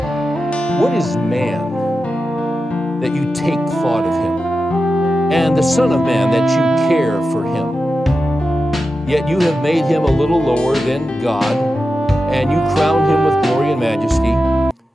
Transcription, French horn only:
0.03 D4
0.37 F4
1.05 D4
1.37 D4
1.71 C4
2.04 A#3
3.39 D4
3.73 E4
4.39 F4
4.72 G4
5.39 C4
5.73 E4
7.40 A#3
7.73 C4
8.08 D4
8.41 F4
9.08 D4
9.42 D4
9.74 C4
10.09 A3
11.42 C4
11.75 D4
12.43 F4
12.76 G4
13.44 F4
13.78 E4

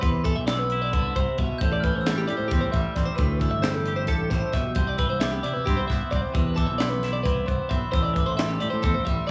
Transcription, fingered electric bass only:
0.03 E2
0.36 B1
0.94 C2
1.16 C2
1.38 C2
1.61 A1
1.96 A1
2.29 A2
2.39 A2
2.52 E2
2.62 A1
2.74 A1
2.97 A1
3.19 D2
3.52 G1
4.08 A1
4.31 A1
4.54 B1
4.76 C2
5.10 C2
5.44 C3
5.56 C3
5.68 G2
5.79 C2
5.90 C2
6.12 C2
6.35 E2
6.69 B1
7.26 C2
7.49 C2
7.71 B1
7.94 A1
8.28 A1
8.63 A2
8.73 A2
8.84 E2
8.96 A1
9.07 A1

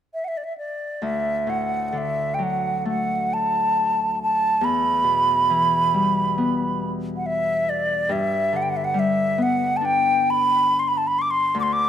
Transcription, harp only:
1.02 D2
1.47 A2
1.93 D3
2.39 F#3
2.85 A3
4.61 E2
5.04 B2
5.50 E3
5.94 G3
6.38 B3
8.09 G2
8.53 D3
8.94 G3
9.38 B3
9.81 D4
11.55 D2

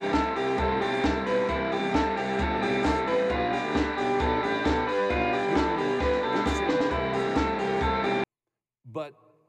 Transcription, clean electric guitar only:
Already playing: G4
0.13 A4
0.36 G4
0.58 A4
0.81 G4
1.04 A4
1.26 B4
1.49 E4
1.72 G4
1.95 A4
2.17 G4
2.40 A4
2.62 G4
2.85 A4
3.08 B4
3.30 F4
3.52 G4
3.75 A4
3.97 G4
4.20 A4
4.43 G4
4.65 A4
4.88 B4
5.10 F4
5.33 G4
5.55 A4
5.78 G4
6.00 B4
6.23 A4
6.45 G4
6.68 B4
6.91 E4
7.14 G4
7.36 A4
7.59 G4
7.81 A4
8.04 G4

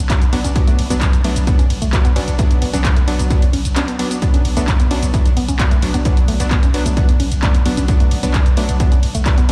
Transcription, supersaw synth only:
0.10 F#3 B3 D4
0.33 F#3 B3 D4
0.56 F#3 B3 D4
0.90 F#3 B3 D4
1.24 F#3 B3 D4
1.47 F#3 B3 D4
1.93 F#3 B3 D4
2.16 F#3 B3 D4
2.39 F#3 B3 D4
2.74 F#3 B3 D4
3.08 F#3 B3 D4
3.31 F#3 B3 D4
3.76 F#3 B3 D4
3.99 F#3 B3 D4
4.22 F#3 B3 D4
4.57 F#3 B3 D4
4.91 F#3 B3 D4
5.14 F#3 B3 D4
5.60 F#3 B3 D4
5.83 F#3 B3 D4
6.05 F#3 B3 D4
6.40 F#3 B3 D4
6.74 F#3 B3 D4
6.97 F#3 B3 D4
7.43 F#3 B3 D4
7.66 F#3 B3 D4
7.89 F#3 B3 D4
8.23 F#3 B3 D4
8.57 F#3 B3 D4
8.80 F#3 B3 D4
9.26 F#3 B3 D4

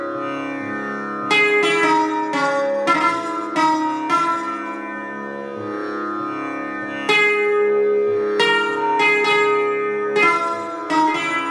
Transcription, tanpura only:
Already playing: C#2 G#2 C#3
0.14 C#3
0.59 G#2
1.21 C#3
1.82 C#3
2.45 C#2
3.08 G#2
3.72 C#3
4.33 C#3
4.94 C#2
5.56 G#2
6.19 C#3
6.81 C#3
7.44 C#2
8.06 G#2
8.68 C#3
9.29 C#3
9.91 C#2
10.51 G#2
11.14 C#3

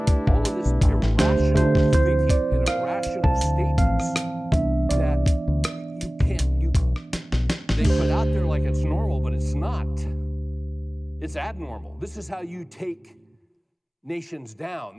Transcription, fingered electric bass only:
0.09 muted fingered electric bass stroke
0.28 A1
0.65 B1
0.83 A1
1.03 A1
1.20 D2
1.40 D2
1.57 D3
1.94 D2
2.52 B1
3.06 muted fingered electric bass stroke
3.25 C2
3.43 D2
3.79 A1
4.53 C2
4.91 C2
5.48 D2
6.03 muted fingered electric bass stroke
6.21 B1
6.40 C2
6.76 B1
7.13 muted fingered electric bass stroke
7.33 B1
7.70 A1
7.86 D2

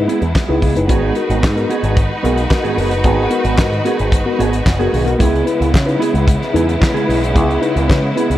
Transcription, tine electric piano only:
0.09 E4 B4
0.49 D#4 E4 B4
0.63 C#3 G#3
0.76 D#4 E4 B4
0.89 G#2 D#3
1.16 F#4 A#4
1.56 B3 F#4 A#4
1.83 G#2 D#3
1.96 G#2 D#3
2.23 B3 F#4 A#4
2.37 F#4 A#4
2.50 F#4 A#4
2.63 G#2 D#3
2.76 F#4 A#4
3.04 G#2 D#3
3.17 F#4 A#4
3.31 B3 F#4 A#4
3.57 F#4 A#4
3.71 G#2 D#3
3.84 F#4 A#4
4.12 G#2 D#3
4.25 B3 F#4 A#4
4.39 F#4 A#4
4.80 B3 F#4 A#4
4.93 G#2 D#3
5.06 B3 F#4 A#4
5.18 C#3 G#3
5.46 E4 B4
5.86 D#4 E4 B4
6.14 C#3 G#3
6.27 C#3 G#3
6.53 D#4 E4 B4
6.67 E4 B4
6.80 E4 B4
6.94 C#3 G#3
7.07 E4 B4
7.34 C#3 G#3
7.49 E4 B4
7.61 D#4 E4 B4
7.89 E4 B4
8.02 C#3 G#3
8.16 E4 B4

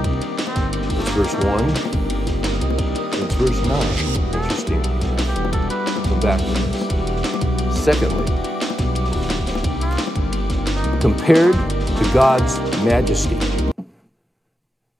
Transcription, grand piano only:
Already playing: D#3 G3 A#3 C4 D4 D#4 F4
0.03 D#3 G3 A#3 C4 D4
0.55 D#3 G3 A#3 C4 D4
0.89 D#3 G3 A#3 C4 F4
1.24 D#3 G3 A#3 C4 D#4
1.40 D#3 G3 A#3 C4 D4
1.92 D#3 G3 A#3 C4 D4
2.26 D#3 G3 A#3 C4 F4
2.61 D#3 G3 A#3 C4 D#4
2.77 D#3 G3 A#3 C4 D4
3.29 D#3 G3 A#3 C4 D4
3.63 D#3 G3 A#3 C4 D4
4.14 G3 B3 D4 E4 F#4
4.66 G3 B3 D4 E4 F#4
5.01 G3 B3 D4 E4 A4
5.35 G3 B3 D4 E4 G4
5.51 G3 B3 D4 E4 F#4
6.03 G3 B3 D4 E4 F#4
6.38 G3 B3 D4 E4 A4
6.72 G3 B3 D4 E4 G4
6.88 G3 B3 D4 E4 F#4
7.41 G3 B3 D4 E4 F#4
7.75 G3 B3 D4 E4 A4
8.09 G3 B3 D4 E4 G4
8.26 G3 B3 D4 E4 F#4
8.78 G3 B3 D4 E4 F#4
9.11 G3 B3 D4 E4 F#4
9.63 D#3 G3 A#3 C4 D4
10.15 D#3 G3 A#3 C4 D4
10.49 D#3 G3 A#3 C4 F4
10.83 D#3 G3 A#3 C4 D#4
11.00 D#3 G3 A#3 C4 D4
11.52 D#3 G3 A#3 C4 D4
11.86 D#3 G3 A#3 C4 F4
12.21 D#3 G3 A#3 C4 D#4
12.37 D#3 G3 A#3 C4 D4
12.89 D#3 G3 A#3 C4 D4
13.23 D#3 G3 A#3 C4 F4
13.58 D#3 G3 A#3 C4 D#4

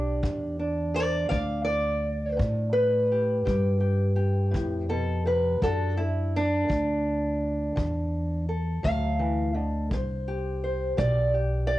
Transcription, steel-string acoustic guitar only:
Already playing: D4 G4
0.23 G2
0.59 D4
0.94 A#4 D5
1.29 G2 D5 F5
1.64 D5
2.37 G2
2.73 B4
3.12 G4
3.45 G2 G4
3.80 G4
4.16 G4
4.51 A2
4.89 B2 A4
5.26 C3 B4
5.62 D3 D4 F#4 A4
5.97 E4
6.36 D4
6.69 D3
7.76 D3
8.49 A4
8.83 F#3 F5
9.19 E3
9.54 D3 D#5
9.93 C3 C5
10.28 G4
10.64 C5
10.97 C3 D5
11.34 G4
11.67 D5

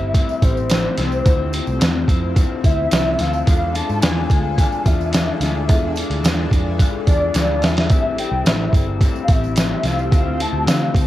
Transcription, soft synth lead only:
Already playing: E5
0.43 C5
0.99 C5
2.65 E5
3.20 F5
3.48 F5
3.75 A5
4.02 G#5
4.30 G#5
4.87 E5
5.41 E5
7.08 D5
7.63 E5
7.91 E5
8.19 G5
8.48 E5
9.23 F5
9.32 E5
9.86 F5
10.15 F5
10.41 A5
10.68 F5

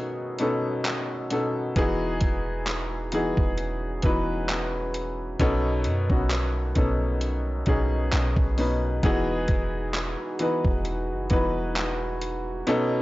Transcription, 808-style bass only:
1.76 E1
2.21 E1
3.37 E1
4.03 E1
5.40 B1
5.86 F#2
6.10 B1
6.76 B1
7.67 B1
8.13 B1
8.37 B1
9.03 E1
9.49 E1
10.65 E1
11.10 F#1
11.31 E1

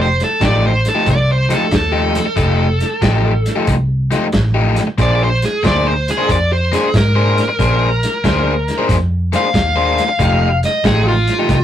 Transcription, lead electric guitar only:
0.01 C5
0.24 A4
0.45 D5
0.67 C5
0.88 A4
1.10 D5
1.32 C5
1.54 A4
1.75 A4
5.01 D5
5.24 C5
5.45 G#4
5.66 D5
5.88 C5
6.10 G#4
6.31 D5
6.53 C5
6.75 G#4
6.97 A#4
9.36 F5
10.65 D#5
10.86 G#4
11.08 F4

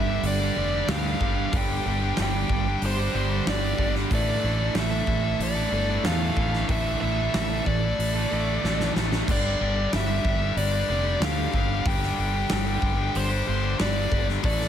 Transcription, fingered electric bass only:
Already playing: G1
0.23 G1
0.56 F1
0.88 D2
1.21 G1
1.53 G1
1.85 G1
2.18 G1
2.49 G1
2.82 G1
3.14 G1
3.46 G1
3.79 G1
4.12 A1
4.44 A1
4.75 A1
5.08 A1
5.39 A1
5.72 G1
6.04 E2
6.37 A1
6.69 A1
7.01 A1
7.35 A1
7.67 A1
7.99 A1
8.32 A1
8.63 A1
8.96 A1
9.28 G1
9.61 G1
9.93 G1
10.25 G1
10.56 G1
10.89 F1
11.20 D2
11.54 G1
11.86 G1
12.18 G1
12.51 G1
12.82 G1
13.15 G1
13.48 G1
13.80 G1
14.12 G1
14.45 A1

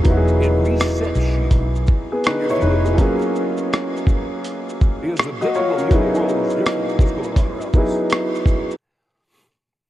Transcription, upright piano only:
0.04 F#3 B3 D#4
0.09 E4 F#4
0.17 G#4
2.12 B3 G#4
2.26 D#4 B4
2.51 E4 C#5
2.62 D#4 B4
2.85 B3 G#4
2.95 F#3 A#3 C#4
3.00 F4 G#4
5.41 F#4 D#5
5.55 F4 C#5
5.76 C#4 A#4
5.88 F#3 B3 D#4
5.94 E4 G#4
7.74 F#3 B3 D#4 E4 G#4

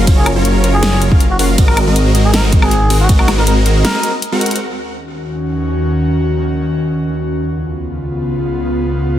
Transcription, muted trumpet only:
0.17 G#4
0.74 G#4
1.30 F#4
1.39 F#4
1.68 A#4
2.25 G#4
2.34 A#4
2.62 G#4
3.00 F#4
3.19 F#4
3.38 A#4
3.47 A#4
3.85 A#4

